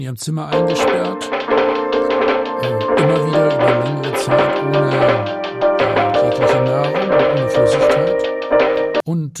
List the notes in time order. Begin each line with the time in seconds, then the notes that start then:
0.52 D3 A#3 C4 D4 A4 C5, closed hi-hat
0.70 closed hi-hat
0.78 A#3 D4 A4 C5, snare
0.88 snare, closed hi-hat
1.05 closed hi-hat
1.22 closed hi-hat
1.32 snare
1.40 closed hi-hat
1.48 A#3 D4 A4 C5, snare
1.57 snare, closed hi-hat
1.67 snare
1.75 closed hi-hat
1.92 A#3 D4 A4 C5, closed hi-hat
2.10 snare, closed hi-hat
2.18 A#3 D4 A4 C5, snare
2.28 snare, closed hi-hat
2.45 closed hi-hat
2.63 closed hi-hat
2.81 closed hi-hat
2.88 A#3 D4 A4 C5
2.97 snare, closed hi-hat
3.08 snare
3.16 closed hi-hat
3.33 D#2 F3 G3 D#4 F4 G4 D5, closed hi-hat
3.50 closed hi-hat
3.58 G3 D#4 F4 D5, snare
3.68 snare, closed hi-hat
3.85 closed hi-hat
4.03 closed hi-hat
4.13 snare
4.20 closed hi-hat
4.29 G3 D#4 F4 D5, snare
4.38 snare, closed hi-hat
4.48 snare
4.56 closed hi-hat
4.73 G3 D#4 F4 D5, closed hi-hat
4.91 snare, closed hi-hat
4.99 G3 D#4 F4 D5, snare
5.08 snare, closed hi-hat
5.26 closed hi-hat
5.44 closed hi-hat
5.61 G3 D#4 F4 D5, closed hi-hat
5.79 snare, closed hi-hat
5.88 snare
5.96 G3 D#4 F4 F5, snare, closed hi-hat
6.13 C2 D#3 C4 D#4 A#4 D5, closed hi-hat
6.32 closed hi-hat
6.39 C4 D#4 A#4 D5, snare
6.49 snare, closed hi-hat
6.66 closed hi-hat
6.84 closed hi-hat
6.94 snare
7.02 closed hi-hat
7.09 C4 D#4 A#4 D5, snare
7.19 snare, closed hi-hat
7.28 snare
7.37 closed hi-hat
7.53 C4 D#4 A#4 D5, closed hi-hat
7.72 snare, closed hi-hat
7.79 C4 D#4 A#4 D5, snare
7.89 snare, closed hi-hat
8.07 closed hi-hat
8.24 closed hi-hat
8.42 closed hi-hat
8.50 C4 D#4 A#4 D5
8.59 snare, closed hi-hat
8.69 snare
8.77 F2 G3 D#4, closed hi-hat
8.94 A#3 D#4 G4 D5, closed hi-hat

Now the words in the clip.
ihrem Zimmer eingesperrt, äh, immer wieder über längere Zeit ohne ja, jegliche Nahrung und ohne Flüssigkeit und